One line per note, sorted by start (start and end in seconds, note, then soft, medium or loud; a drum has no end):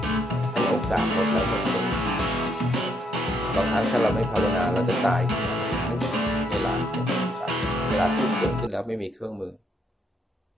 0.00 0.16 D3 medium
0.00 0.50 G#4 medium
0.00 0.49 B4 medium
0.00 0.50 E5 medium
0.00 kick loud
0.00 open hi-hat medium
0.00 shaker loud
0.04 0.17 A3 medium
0.17 muted overdriven electric guitar stroke medium
0.30 0.43 E2 medium
0.30 0.44 B2 medium
0.30 open hi-hat medium
0.30 shaker medium
0.44 muted overdriven electric guitar stroke medium
0.53 0.70 G2 medium
0.53 1.04 G#4 medium
0.53 1.04 B4 medium
0.53 1.04 E5 loud
0.53 open hi-hat medium
0.53 shaker loud
0.57 0.70 D3 loud
0.57 snare loud
0.70 0.92 E2 medium
0.70 0.93 B2 medium
0.83 kick medium
0.83 open hi-hat medium
0.83 shaker medium
0.97 1.10 A2 medium
0.97 1.10 E3 medium
1.10 1.37 D3 loud
1.10 1.37 A3 loud
1.10 1.38 D4 loud
1.10 1.60 G#4 medium
1.10 1.60 B4 medium
1.10 1.60 E5 medium
1.10 open hi-hat medium
1.10 shaker loud
1.37 1.64 G2 medium
1.37 1.64 D3 loud
1.37 1.65 G3 loud
1.37 kick medium
1.37 open hi-hat medium
1.37 shaker medium
1.53 snare soft
1.63 1.91 B2 medium
1.63 1.92 F#3 loud
1.63 1.92 B3 loud
1.63 2.13 G#4 medium
1.63 2.14 B4 medium
1.63 2.14 E5 medium
1.63 snare loud
1.63 open hi-hat medium
1.63 shaker medium
1.91 2.05 A2 loud
1.91 2.06 E3 loud
1.91 kick medium
1.91 open hi-hat medium
1.91 shaker medium
2.06 2.19 G2 medium
2.06 2.19 D3 loud
2.17 2.46 E2 medium
2.17 2.46 B2 medium
2.17 2.67 G#4 loud
2.17 2.67 B4 medium
2.17 2.68 E5 loud
2.17 kick loud
2.17 crash loud
2.17 shaker medium
2.21 2.47 E3 medium
2.33 shaker soft
2.46 muted overdriven electric guitar stroke medium
2.46 open hi-hat medium
2.46 shaker medium
2.60 2.74 E2 medium
2.60 2.73 B2 medium
2.73 2.86 B2 medium
2.73 2.87 F#3 medium
2.73 3.23 G#4 medium
2.73 3.23 B4 medium
2.73 3.23 E5 medium
2.73 snare loud
2.73 open hi-hat medium
2.73 shaker medium
2.87 muted overdriven electric guitar stroke medium
2.87 shaker soft
3.00 open hi-hat medium
3.00 shaker medium
3.13 3.54 E2 medium
3.13 3.53 B2 medium
3.13 3.54 E3 medium
3.13 shaker soft
3.25 3.76 G#4 medium
3.25 3.76 B4 medium
3.25 3.76 E5 medium
3.25 kick loud
3.25 open hi-hat medium
3.25 shaker medium
3.42 snare soft
3.54 3.94 D3 medium
3.54 3.95 A3 loud
3.54 3.95 D4 loud
3.54 kick medium
3.54 open hi-hat medium
3.54 shaker medium
3.81 4.32 G#4 medium
3.81 4.32 B4 medium
3.81 4.32 E5 loud
3.81 snare loud
3.81 open hi-hat medium
3.81 shaker medium
3.94 4.08 G2 medium
3.94 4.09 D3 medium
3.94 shaker soft
4.07 4.23 E2 medium
4.07 4.23 B2 medium
4.07 kick medium
4.07 open hi-hat medium
4.07 shaker medium
4.22 muted overdriven electric guitar stroke medium
4.22 shaker soft
4.36 4.63 D3 medium
4.36 4.63 A3 medium
4.36 4.64 D4 loud
4.36 4.86 G#4 medium
4.36 4.86 B4 medium
4.36 4.87 E5 loud
4.36 kick loud
4.36 open hi-hat medium
4.36 shaker loud
4.50 shaker soft
4.62 4.76 E2 medium
4.62 4.76 B2 medium
4.62 open hi-hat medium
4.62 shaker medium
4.77 4.88 E2 medium
4.77 4.90 B2 medium
4.88 5.03 E2 medium
4.88 5.03 B2 loud
4.88 5.39 G#4 medium
4.88 5.39 B4 medium
4.88 5.39 E5 medium
4.88 open hi-hat medium
4.88 shaker medium
4.92 snare loud
5.04 5.26 E2 medium
5.04 5.26 B2 medium
5.17 open hi-hat medium
5.17 shaker medium
5.30 5.71 A2 medium
5.30 5.72 E3 medium
5.30 5.72 A3 medium
5.30 kick medium
5.30 shaker soft
5.42 5.93 G#4 medium
5.42 5.93 B4 medium
5.42 5.94 E5 medium
5.42 kick medium
5.42 open hi-hat medium
5.42 shaker loud
5.60 snare soft
5.70 5.84 E2 medium
5.70 5.85 B2 loud
5.70 5.97 D5 medium
5.70 kick medium
5.70 snare soft
5.70 open hi-hat medium
5.70 shaker medium
5.86 6.08 E2 medium
5.86 6.08 B2 medium
5.96 6.48 G#4 medium
5.96 6.48 B4 medium
5.96 6.48 E5 medium
5.96 open hi-hat medium
5.96 shaker medium
6.01 snare loud
6.12 6.40 D3 medium
6.12 6.40 A3 medium
6.12 6.41 D4 loud
6.12 shaker soft
6.25 6.52 B5 medium
6.25 kick medium
6.25 open hi-hat medium
6.25 shaker medium
6.40 muted overdriven electric guitar stroke medium
6.40 shaker soft
6.50 6.79 E2 medium
6.50 6.80 B2 medium
6.50 6.81 E3 medium
6.50 7.02 G#4 loud
6.50 7.02 B4 loud
6.50 7.02 E5 loud
6.50 kick loud
6.50 open hi-hat medium
6.50 shaker loud
6.66 shaker soft
6.81 muted overdriven electric guitar stroke medium
6.81 open hi-hat medium
6.81 shaker medium
6.94 7.08 E2 medium
6.94 7.06 B2 medium
7.07 7.21 B2 medium
7.07 7.22 F#3 loud
7.07 7.58 G#4 medium
7.07 7.58 B4 medium
7.07 7.58 E5 loud
7.07 snare loud
7.07 open hi-hat medium
7.07 shaker medium
7.21 muted overdriven electric guitar stroke medium
7.21 shaker soft
7.35 open hi-hat medium
7.35 shaker medium
7.48 7.89 E2 medium
7.48 7.89 B2 medium
7.48 7.90 E3 medium
7.48 shaker soft
7.62 8.13 G#4 medium
7.62 8.12 B4 medium
7.62 8.12 E5 medium
7.62 kick loud
7.62 open hi-hat medium
7.62 shaker loud
7.89 8.30 D3 medium
7.89 8.31 A3 loud
7.89 8.31 D4 medium
7.89 kick medium
7.89 snare soft
7.89 open hi-hat medium
7.89 shaker medium
8.17 8.67 G#4 medium
8.17 8.67 B4 medium
8.17 8.67 E5 loud
8.17 snare loud
8.17 open hi-hat medium
8.17 shaker medium
8.30 8.44 G2 medium
8.30 8.44 D3 medium
8.30 shaker soft
8.44 8.58 E2 medium
8.44 8.59 B2 medium
8.44 kick medium
8.44 open hi-hat medium
8.44 shaker medium
8.59 muted overdriven electric guitar stroke medium
8.59 shaker soft